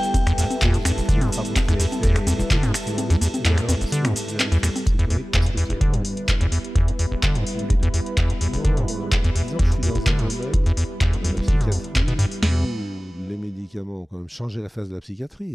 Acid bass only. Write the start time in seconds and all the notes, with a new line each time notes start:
0.27 E2
0.38 E2
0.61 E2
0.74 G2
0.85 E2
0.98 E1
1.09 D3
1.21 G2
1.68 E2
1.80 E2
2.03 E2
2.16 G2
2.27 E2
2.39 E1
2.50 D3
2.63 G2
3.10 E2
3.21 E2
3.45 E2
3.57 G2
3.69 E2
3.81 E1
3.92 D3
4.05 G2
4.52 E2
4.63 E2
4.99 E2
5.10 E2
5.34 E2
5.46 G2
5.57 E2
5.70 E1
5.81 D3
5.93 G2
6.41 E2
6.52 E2
6.75 E2
6.88 G2
6.99 E2
7.12 E1
7.23 D3
7.35 G2
7.83 E2
7.94 E2
8.17 E2
8.30 G2
8.41 E2
8.53 E1
8.65 D3
8.77 G2
9.24 E2
9.35 E2
9.59 E2
9.72 G2
9.83 E2
9.95 E1
10.06 D3
10.19 G2
10.66 E2
10.77 E2
11.01 E2
11.13 G2
11.24 E2
11.37 E1
11.48 D3
11.60 G2
11.72 E2
11.95 E2
12.08 B2
12.19 G2
12.42 E2